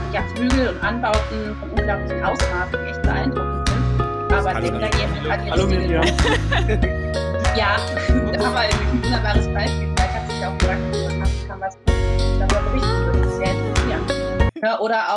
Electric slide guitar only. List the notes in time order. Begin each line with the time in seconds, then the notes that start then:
Already playing: F#4
1.79 D#5
2.10 C#5
2.28 C#5
2.42 C#5
2.74 B4
3.37 G#4
4.00 G#4
6.84 D#5
7.16 C#5
7.34 C#5
7.48 D#5
7.97 D#5
12.51 G#4
12.82 A#4
13.71 G#4
14.10 C#5